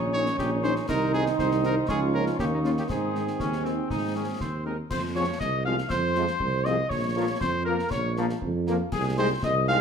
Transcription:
Already playing: A#1 D#3 C#4 D#4 C#5
0.13 D#3 C#4 D#4 C#5
0.26 snare
0.38 A#1 D#4 G4 C#5, concert bass drum, snare
0.63 D#3 C#4 D#4 C5, snare
0.76 snare
0.88 C2 D#3 C4 D#4 A#4 C5, concert bass drum, snare, crash
1.13 D#3 C4 D#4 G#4, snare
1.26 snare
1.38 C2 D#4 C5, concert bass drum, snare
1.51 snare
1.63 D#3 C4 D#4 A#4, snare
1.88 C#2 F3 C#4 F4 G#4 C#5, concert bass drum, snare
2.14 F3 A#3 C#4 A#4
2.26 snare
2.38 D#2 D#3 A#3 D#4 G4 C#5, concert bass drum, snare
2.54 D#4
2.64 D#3 A#3 C#4 F4, snare
2.77 G4, snare
2.88 G#2 D#3 C4 D#4 G#4 C5, concert bass drum, snare
3.14 D#3 G#3 C4, snare
3.27 snare
3.39 D#2 C#4, concert bass drum, snare
3.53 snare
3.64 D#3 G#3 C4, snare
3.90 G#2 D#4, concert bass drum, snare
4.15 D#3 G#3 C4 C#4 G#4
4.40 D#2 C4 C5, concert bass drum, snare
4.64 D#3 G#3 C4 D#4 A#4
4.90 F2 C5, concert bass drum, snare, crash
5.15 F3 G#3 C4 C#5
5.40 C2 D#5, concert bass drum, snare
5.65 F3 G#3 C4 F5
5.78 snare
5.90 F2 C5, concert bass drum, snare
6.15 F3 G#3 C4, snare
6.27 snare
6.40 C2, concert bass drum
6.65 F3 G#3 C4 D#5, snare
6.89 A#1 C#5, concert bass drum, snare
7.16 F3 A#3 A#4
7.40 F2 C5, concert bass drum, snare
7.65 F3 A#3 A#4
7.79 snare
7.90 A#1 C#5, concert bass drum, snare
8.16 F3 A#3 A#4, snare
8.29 snare
8.42 F2, concert bass drum
8.67 F3 A#3 A#4, snare
8.92 C2 G#4, concert bass drum, snare, crash
9.17 G#3 C4 D#4 G#4 C5
9.43 C2 D#5, concert bass drum, snare
9.68 G#3 C4 D#4 G#4 F5

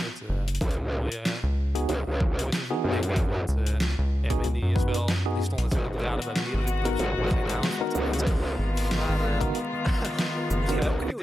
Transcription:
0.29 F#1
0.48 closed hi-hat
0.55 closed hi-hat
0.61 C#2, kick, closed hi-hat
0.71 closed hi-hat
1.12 closed hi-hat
1.25 snare, closed hi-hat
1.43 C#2
1.75 B3 D#4 F#4 G#4, closed hi-hat
1.89 C#2, closed hi-hat
2.07 C#2
2.20 kick
2.39 closed hi-hat
2.52 snare, closed hi-hat
2.70 B3 D#4 F#4 G#4
2.84 F#2
3.03 closed hi-hat
3.16 kick, closed hi-hat
3.48 C#2
3.67 closed hi-hat
3.80 snare, closed hi-hat
3.98 C#2
4.30 B3 D#4 F#4 G#4, kick, closed hi-hat
4.44 C#2, closed hi-hat
4.62 F#2
4.75 B3 D#4 F#4 B4, kick
4.94 closed hi-hat
5.08 snare, closed hi-hat
5.26 B3 D#4 F#4 G#4
5.58 B1, closed hi-hat
5.71 G#1 D#3 G#3 B3 F#4, kick, closed hi-hat
6.22 closed hi-hat
6.36 snare, closed hi-hat
6.54 G#1
6.67 shaker
6.85 B3 D#4 F#4 A#4, closed hi-hat
6.99 G#1, closed hi-hat
7.17 G#1
7.31 kick
7.49 closed hi-hat
7.63 snare, closed hi-hat
7.81 B3 D#4 F#4 A#4
7.95 C#2, shaker
8.13 cross-stick, closed hi-hat
8.27 F4, kick, closed hi-hat
8.59 G#1
8.77 closed hi-hat
8.91 snare, closed hi-hat
9.09 G#1
9.41 B3 D#4 F#4 A#4, kick, closed hi-hat
9.55 closed hi-hat
9.86 kick, cross-stick
10.05 closed hi-hat
10.19 snare, closed hi-hat
10.50 F#1, shaker
10.68 B3 D#4 F#4 A#4, cross-stick, closed hi-hat
10.82 C#2 C#4 F#4, kick, closed hi-hat

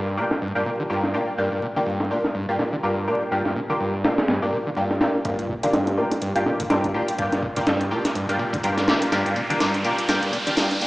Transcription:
Already playing: G2
0.07 closed hi-hat
0.17 A#2 A#3 D4 F4 G4, closed hi-hat
0.31 snare
0.41 G2, closed hi-hat
0.55 G2 A#3 D4 F4 G4
0.66 A#2, closed hi-hat
0.80 D3
0.90 G2 A#3 D4 F4 G4, closed hi-hat
1.03 snare
1.14 A#2 A#3 D4 F4 G4, closed hi-hat
1.38 G2 A#3 D4 F4 G4, closed hi-hat
1.52 G2
1.62 A#2, closed hi-hat
1.76 D3 A#3 D4 F4 G4
1.86 G2, closed hi-hat
2.00 snare
2.10 A#2 A#3 D4 F4 G4, closed hi-hat
2.24 snare
2.35 G2, closed hi-hat
2.49 G2 A#3 D4 F4 G4
2.59 A#2, snare, closed hi-hat
2.73 D3
2.83 G2 A#3 D4 F4 G4, closed hi-hat
3.07 A#2 A#3 D4 F4 G4, closed hi-hat
3.31 G2 A#3 D4 F4 G4, closed hi-hat
3.45 G2, snare
3.56 A#2, closed hi-hat
3.69 D3 A#3 D4 F4 G4
3.80 G2, open hi-hat
3.94 closed hi-hat
4.04 A#2 A#3 D4 F4 G4, snare, closed hi-hat
4.18 snare, closed hi-hat
4.28 G2, snare, closed hi-hat
4.42 G2 A#3 D4 F4 G4
4.53 A#2, closed hi-hat
4.67 D3
4.77 G2 A#3 D4 F4 G4, closed hi-hat
4.91 snare
5.01 A#2 A#3 D4 F4 G4, snare, closed hi-hat
5.25 G2 A#3 D4 F4 G4, kick, closed hi-hat, riser
5.39 G2, closed hi-hat
5.49 A#2, kick
5.63 D3 A#3 D4 F4 G4, closed hi-hat
5.73 G2, snare, closed hi-hat
5.87 snare, closed hi-hat
5.97 A#2 A#3 D4 F4 G4
6.11 snare, closed hi-hat
6.22 G2, closed hi-hat
6.35 G2 A#3 D4 F4 G4, closed hi-hat
6.46 A#2, snare, closed hi-hat
6.60 D3, kick, closed hi-hat
6.70 G2 A#3 D4 F4 G4, snare, closed hi-hat
6.84 kick, closed hi-hat
6.94 A#2 A#3 D4 F4 G4, closed hi-hat
7.08 closed hi-hat
7.18 G2 A#3 D4 F4 G4, kick, closed hi-hat
7.32 G2, snare, closed hi-hat
7.42 A#2, kick, closed hi-hat
7.56 D3 A#3 D4 F4 G4, kick, closed hi-hat
7.67 G2, snare, closed hi-hat, open hi-hat
7.81 closed hi-hat
7.91 A#2 A#3 D4 F4 G4, closed hi-hat
8.05 snare, closed hi-hat
8.15 G2, closed hi-hat
8.29 G2 A#3 D4 F4 G4, closed hi-hat
8.39 A#2, closed hi-hat
8.53 D3, kick, closed hi-hat
8.63 G2 A#3 D4 F4 G4, closed hi-hat
8.78 snare, closed hi-hat
8.88 A#2 A#3 D4 F4 G4, snare, closed hi-hat
9.02 closed hi-hat
9.12 G2 A#3 D4 F4 G4, snare, closed hi-hat
9.26 G2, closed hi-hat
9.36 A#2, closed hi-hat
9.50 D3 A#3 D4 F4 G4, closed hi-hat
9.60 G2, snare, closed hi-hat
9.74 closed hi-hat
9.84 A#2 A#3 D4 F4 G4, closed hi-hat
9.98 closed hi-hat
10.08 G2 A#3 D4 F4 G4, snare, closed hi-hat
10.22 G2, closed hi-hat
10.33 A#2, closed hi-hat
10.47 D3 A#3 D4 F4 G4, closed hi-hat
10.57 G2, snare, closed hi-hat
10.71 closed hi-hat
10.81 A#2 A#3 D4 F4 G4, closed hi-hat

